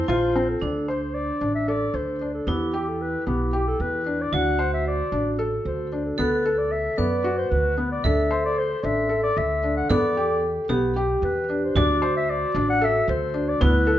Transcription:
0.00 0.84 A5 medium
0.08 0.54 A#1 medium
0.08 0.58 F4 medium
0.08 0.32 F4 medium
0.08 0.50 C5 medium
0.08 frame drum soft
0.36 0.59 C4 medium
0.49 0.88 A4 medium
0.62 1.30 D2 medium
0.62 2.53 D4 medium
0.62 0.85 D4 medium
0.88 1.16 C5 medium
0.88 1.35 C5 medium
1.14 1.54 D5 medium
1.41 1.86 A1 medium
1.41 1.65 D4 medium
1.55 1.67 E5 medium
1.68 2.15 A4 medium
1.68 1.96 D5 medium
1.94 2.39 D2 medium
1.94 2.33 C5 medium
2.21 2.45 D4 medium
2.34 2.49 A4 medium
2.47 3.15 E2 medium
2.47 2.71 B3 medium
2.47 4.39 E4 medium
2.47 2.90 G4 medium
2.74 3.21 G4 medium
2.88 3.03 A4 medium
3.02 3.26 B4 medium
3.27 3.72 B1 medium
3.27 3.50 B3 medium
3.27 3.64 G4 medium
3.53 4.00 G4 medium
3.67 3.83 A4 medium
3.80 4.25 E2 medium
3.80 4.23 B4 medium
4.06 4.30 D4 medium
4.21 4.35 D5 medium
4.32 5.01 D2 medium
4.32 4.56 D4 medium
4.32 6.24 F#4 medium
4.32 4.73 F#5 medium
4.59 5.06 C5 medium
4.73 4.85 E5 medium
4.87 5.36 D5 medium
5.12 5.58 A1 medium
5.12 5.36 D4 medium
5.39 5.86 A4 medium
5.65 6.11 D2 medium
5.65 6.03 C5 medium
5.92 6.16 D4 medium
6.05 6.18 A4 medium
6.18 6.87 D2 medium
6.18 6.42 B3 medium
6.18 7.00 A4 medium
6.18 6.59 B4 medium
6.45 6.93 A4 medium
6.58 6.73 D5 medium
6.72 6.99 E5 medium
6.98 7.44 F#2 medium
6.98 7.22 B3 medium
6.98 7.74 B4 medium
6.98 7.37 D5 medium
7.24 7.72 F#4 medium
7.38 7.52 C5 medium
7.50 7.97 D2 medium
7.50 7.91 B4 medium
7.78 8.01 B3 medium
7.92 8.05 D5 medium
8.04 8.72 D2 medium
8.04 8.28 D4 medium
8.04 9.88 A4 medium
8.04 8.44 E5 medium
8.04 frame drum medium
8.31 8.78 C5 medium
8.31 9.98 C6 medium
8.31 frame drum soft
8.45 8.60 D5 medium
8.58 8.86 C5 medium
8.83 9.29 A1 medium
8.83 9.07 D4 medium
8.83 9.23 E5 medium
8.83 frame drum soft
9.09 9.57 A4 medium
9.23 9.39 D5 medium
9.37 9.82 D2 medium
9.37 9.76 E5 medium
9.37 frame drum soft
9.63 9.87 D4 medium
9.77 9.91 F#5 medium
9.90 10.58 E2 medium
9.90 10.14 B3 medium
9.90 10.65 A4 medium
9.90 10.43 D5 medium
9.90 frame drum medium
10.17 10.64 G4 medium
10.17 frame drum soft
10.69 11.14 B1 medium
10.69 10.93 B3 medium
10.69 11.79 G4 medium
10.69 frame drum soft
10.96 11.43 G4 medium
11.22 11.67 E2 medium
11.22 11.66 B4 medium
11.22 frame drum soft
11.49 11.73 D4 medium
11.64 11.76 C5 medium
11.75 12.43 D2 medium
11.75 11.99 D4 medium
11.75 13.66 F#4 medium
11.75 12.13 D5 medium
11.75 frame drum medium
12.02 12.49 C5 medium
12.02 frame drum soft
12.16 12.32 E5 medium
12.30 12.69 D5 medium
12.55 13.00 A1 medium
12.55 12.78 D4 medium
12.55 frame drum soft
12.69 12.85 F#5 medium
12.81 13.29 A4 medium
12.81 13.09 E5 medium
13.08 13.53 D2 medium
13.08 13.50 C5 medium
13.08 frame drum soft
13.34 13.58 D4 medium
13.49 13.63 D5 medium
13.61 13.99 D2 medium
13.61 13.84 B3 medium
13.61 13.99 E4 medium
13.61 13.99 B4 medium
13.61 frame drum medium
13.87 13.99 A4 medium

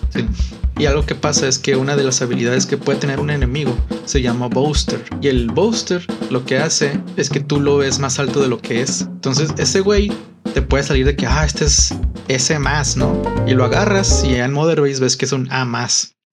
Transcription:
0.03 kick medium
0.15 high tom loud
0.27 kick medium
0.39 kick medium
0.51 snare soft
0.64 kick medium
0.76 floor tom medium
0.88 kick medium
1.00 kick medium
1.00 hi-hat pedal medium
1.12 snare soft
1.24 floor tom medium
1.36 snare loud
1.73 snare loud
1.84 snare soft
1.96 snare medium
2.08 snare medium
2.08 hi-hat pedal medium
2.21 snare soft
2.33 high tom medium
2.45 snare soft
2.57 high tom loud
2.68 snare soft
2.81 snare soft
2.92 snare medium
3.05 snare medium
3.17 floor tom medium
3.17 hi-hat pedal soft
3.29 snare medium
3.42 kick medium
3.54 snare soft
3.66 snare loud
3.78 kick medium
3.91 snare medium
4.03 snare soft
4.15 kick medium
4.27 snare medium
4.27 hi-hat pedal medium
4.51 high tom loud
4.63 snare soft
4.76 kick medium
4.88 snare medium
5.11 floor tom medium
5.24 snare soft
5.36 kick medium
5.36 hi-hat pedal soft
5.49 floor tom medium
5.61 snare soft
5.73 snare medium
6.09 snare medium
6.21 snare medium
6.34 snare soft
6.46 snare soft
6.46 hi-hat pedal medium
6.58 snare loud
6.82 snare medium
6.94 high tom loud
7.06 snare soft
7.18 mid tom medium
7.31 mid tom medium
7.55 floor tom medium
7.55 hi-hat pedal medium
7.67 floor tom loud
7.79 snare soft
7.91 floor tom medium
8.28 snare medium
8.40 snare loud
8.64 snare medium
8.64 hi-hat pedal medium
8.76 snare loud
8.88 high tom medium
9.00 high tom medium
9.25 high tom medium
9.36 mid tom loud
9.49 floor tom medium
9.61 floor tom loud
9.73 hi-hat pedal medium
9.85 floor tom soft
9.97 kick medium
10.09 snare loud
10.45 snare medium
10.58 kick medium
10.70 kick medium
10.83 snare soft
10.83 hi-hat pedal medium
10.94 kick medium
11.06 kick medium
11.18 high tom loud
11.30 kick medium
11.42 kick medium
11.54 snare medium
11.67 kick medium
11.79 kick medium
11.91 floor tom loud
11.91 hi-hat pedal soft
12.03 kick medium
12.15 snare soft
12.28 snare soft
12.39 snare soft
12.51 floor tom medium
12.62 12.98 A#1 medium
12.62 ride medium
12.86 snare soft
12.99 13.35 G1 medium
12.99 13.21 C4 medium
12.99 13.21 D4 medium
12.99 13.21 F4 medium
12.99 13.21 A4 medium
12.99 hi-hat pedal medium
12.99 ride medium
13.13 snare soft
13.24 13.38 A#4 medium
13.24 snare soft
13.24 ride soft
13.36 13.71 A1 medium
13.36 13.57 C4 medium
13.36 13.58 D4 soft
13.36 13.58 F4 medium
13.36 13.58 C5 medium
13.36 ride medium
13.62 13.74 A4 medium
13.71 14.08 A#1 medium
13.71 ride medium
13.76 14.09 A#4 medium
13.97 snare medium
14.08 14.36 D2 medium
14.08 14.31 C4 medium
14.08 14.31 D4 medium
14.08 14.31 G4 soft
14.08 14.31 G#4 medium
14.08 hi-hat pedal medium
14.08 ride medium

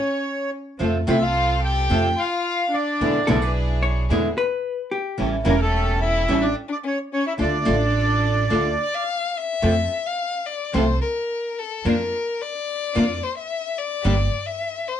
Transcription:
0.00 0.49 C#4 medium
0.00 0.50 C#5 medium
0.79 1.03 F2 medium
0.79 0.96 C3 medium
0.79 0.97 F3 medium
0.79 0.97 A3 medium
0.79 0.97 C4 medium
0.79 1.03 C4 soft
0.79 0.97 F4 medium
0.79 1.03 F4 soft
0.79 1.04 A4 soft
1.07 1.87 C2 medium
1.07 1.16 C3 medium
1.07 1.16 F3 medium
1.07 1.17 A3 medium
1.07 1.86 C4 medium
1.07 1.17 C4 medium
1.07 1.21 E4 medium
1.07 1.87 F4 medium
1.07 1.17 F4 medium
1.07 1.87 A4 medium
1.07 1.23 E5 medium
1.22 1.61 F4 medium
1.22 1.61 F5 medium
1.63 2.14 G4 medium
1.63 2.21 G5 medium
1.90 2.14 F2 medium
1.90 2.07 C3 medium
1.90 2.07 F3 medium
1.90 2.07 A3 medium
1.90 2.08 C4 medium
1.90 2.14 C4 soft
1.90 2.14 F4 soft
1.90 2.08 F4 medium
1.90 2.14 A4 soft
2.17 2.69 F4 medium
2.17 2.75 F5 medium
2.71 3.50 D4 medium
2.71 3.52 D5 medium
3.00 3.24 E2 medium
3.00 3.18 B2 medium
3.00 3.18 D3 medium
3.00 3.18 G#3 medium
3.00 3.18 B3 medium
3.00 3.23 D4 soft
3.00 3.24 E4 soft
3.00 3.18 E4 medium
3.00 3.24 G#4 soft
3.27 4.06 B1 medium
3.27 3.36 B2 medium
3.27 3.37 D3 medium
3.27 3.37 G#3 medium
3.27 3.37 B3 medium
3.27 4.06 D4 medium
3.27 4.06 E4 medium
3.27 3.37 E4 medium
3.27 4.06 G#4 medium
3.27 3.42 A4 medium
3.42 3.82 B4 medium
3.83 4.37 C#5 medium
4.10 4.33 E2 medium
4.10 4.27 B2 medium
4.10 4.27 D3 medium
4.10 4.27 G#3 medium
4.10 4.27 B3 medium
4.10 4.33 D4 soft
4.10 4.33 E4 soft
4.10 4.27 E4 medium
4.10 4.33 G#4 soft
4.38 4.94 B4 medium
4.91 5.30 G4 medium
5.18 5.42 A1 medium
5.18 5.35 E3 medium
5.18 5.35 G3 medium
5.18 5.35 C#4 medium
5.18 5.42 C#4 soft
5.18 5.36 E4 medium
5.18 5.42 G4 soft
5.18 5.42 A4 medium
5.44 6.25 E1 medium
5.44 5.54 E3 medium
5.44 5.55 G3 medium
5.44 5.58 A#3 medium
5.44 6.25 C#4 medium
5.44 5.55 C#4 loud
5.44 5.55 E4 medium
5.44 6.25 G4 medium
5.44 6.25 A4 medium
5.49 5.60 A#4 medium
5.58 5.98 A3 medium
5.58 6.00 A4 loud
6.01 6.39 E4 medium
6.01 6.44 E5 medium
6.28 6.52 A1 medium
6.28 6.45 E3 medium
6.28 6.46 G3 medium
6.28 6.46 C#4 medium
6.28 6.52 C#4 soft
6.28 6.46 E4 medium
6.28 6.52 G4 soft
6.28 6.52 A4 medium
6.41 6.54 D4 medium
6.41 6.56 D5 medium
6.68 6.75 D4 medium
6.68 6.78 D5 medium
6.84 6.96 C#4 medium
6.84 6.99 C#5 medium
7.13 7.25 C#4 medium
7.13 7.25 C#5 medium
7.27 7.33 E4 medium
7.27 7.33 E5 medium
7.38 7.63 D2 medium
7.38 7.56 D3 medium
7.38 7.56 A3 medium
7.38 7.56 D4 medium
7.38 7.63 D4 soft
7.38 8.74 D4 medium
7.38 7.56 F4 medium
7.38 7.63 F4 soft
7.38 7.63 A4 medium
7.38 9.04 D5 medium
7.65 8.46 A1 medium
7.65 7.75 D3 medium
7.65 7.75 A3 medium
7.65 7.75 D4 medium
7.65 8.46 D4 medium
7.65 7.76 F4 medium
7.65 8.46 F4 medium
7.65 8.46 A4 medium
8.50 8.74 D2 medium
8.50 8.67 D3 medium
8.50 8.67 A3 medium
8.50 8.67 D4 medium
8.50 8.74 D4 soft
8.50 8.74 F4 soft
8.50 8.68 F4 medium
8.50 8.74 A4 soft
8.80 8.96 D5 medium
8.94 9.39 F5 medium
9.37 10.07 E5 medium
9.62 9.87 F2 medium
9.62 9.72 C3 medium
9.62 9.72 F3 medium
9.62 9.72 A3 medium
9.62 9.72 C4 medium
9.62 9.86 C4 medium
9.62 9.72 F4 medium
9.62 9.86 F4 medium
9.62 9.86 A4 medium
10.06 10.48 F5 medium
10.46 10.75 D5 medium
10.73 10.98 C2 medium
10.73 10.83 C3 medium
10.73 10.83 F3 medium
10.73 10.83 A3 medium
10.73 10.83 C4 medium
10.73 10.98 C4 medium
10.73 10.84 F4 medium
10.73 10.98 F4 medium
10.73 10.98 A4 medium
10.73 11.01 C5 medium
11.01 11.60 A#4 medium
11.59 11.88 A4 medium
11.85 12.08 F2 medium
11.85 11.94 F3 medium
11.85 12.08 A#3 medium
11.85 11.94 A#3 medium
11.85 12.08 D4 medium
11.85 11.95 D4 medium
11.85 12.08 F4 medium
11.85 11.95 F4 medium
11.85 12.43 A#4 medium
12.41 13.25 D5 medium
12.95 13.19 F2 medium
12.95 13.04 F3 medium
12.95 13.04 A#3 medium
12.95 13.19 A#3 medium
12.95 13.04 D4 medium
12.95 13.19 D4 medium
12.95 13.04 F4 medium
12.95 13.19 F4 medium
13.23 13.37 C5 medium
13.38 13.80 E5 medium
13.78 14.48 D5 medium
14.04 14.28 G1 medium
14.04 14.13 D3 medium
14.04 14.13 G3 medium
14.04 14.14 A#3 medium
14.04 14.28 A#3 medium
14.04 14.14 D4 medium
14.04 14.28 D4 medium
14.04 14.14 G4 medium
14.04 14.28 G4 medium
14.46 14.89 E5 medium
14.88 15.00 C5 medium

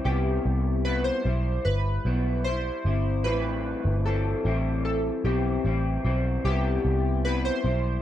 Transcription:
0.04 0.37 C2 loud
0.04 0.84 C3 medium
0.04 0.86 G3 medium
0.04 0.85 B3 medium
0.04 0.87 E4 medium
0.04 0.88 G4 medium
0.45 1.09 C2 medium
0.85 1.25 C3 medium
0.85 1.24 G3 medium
0.85 1.26 B3 medium
0.85 1.26 E4 medium
0.85 1.06 B4 loud
1.04 1.67 C5 loud
1.25 1.57 B1 medium
1.25 2.05 G3 medium
1.25 2.06 E4 medium
1.65 1.97 G1 medium
1.65 2.41 B4 medium
2.05 2.69 B1 medium
2.05 2.45 G3 medium
2.05 2.46 B3 medium
2.05 2.46 E4 medium
2.44 2.85 G3 medium
2.44 2.87 E4 medium
2.44 3.27 C5 medium
2.85 3.25 G1 medium
2.85 3.25 C3 medium
2.85 3.25 G3 medium
2.85 3.26 E4 medium
3.24 3.73 A1 loud
3.24 4.05 A2 medium
3.24 4.05 E3 medium
3.24 4.06 G3 medium
3.24 4.07 C4 medium
3.24 4.07 E4 medium
3.24 4.07 B4 medium
3.85 4.33 G1 medium
4.05 4.44 E3 medium
4.05 4.45 G3 medium
4.05 4.45 C4 medium
4.05 4.46 E4 medium
4.05 4.84 A4 medium
4.45 5.09 A1 medium
4.45 5.24 E3 medium
4.45 5.25 G3 medium
4.45 5.26 C4 medium
4.45 5.26 E4 medium
4.85 5.22 A4 medium
5.24 5.57 B1 medium
5.24 5.64 E3 medium
5.24 5.64 G3 medium
5.24 5.65 C4 medium
5.24 5.66 E4 medium
5.24 6.01 G4 medium
5.65 5.97 A1 medium
5.65 6.03 E3 soft
5.65 6.04 G3 medium
5.65 6.05 C4 medium
5.65 6.05 E4 medium
6.05 6.37 B1 medium
6.05 6.45 E3 soft
6.05 6.45 G3 medium
6.05 6.46 C4 medium
6.05 6.46 E4 medium
6.45 6.77 C2 loud
6.45 7.23 C3 medium
6.45 7.25 G3 medium
6.45 7.25 B3 medium
6.45 7.26 E4 medium
6.45 7.27 G4 medium
6.85 7.49 C2 medium
7.25 7.65 C3 medium
7.25 7.63 G3 medium
7.25 7.66 B3 medium
7.25 7.65 E4 medium
7.25 7.43 B4 loud
7.45 8.02 C5 loud
7.64 7.97 B1 medium
7.64 8.02 G3 medium
7.64 8.02 E4 medium

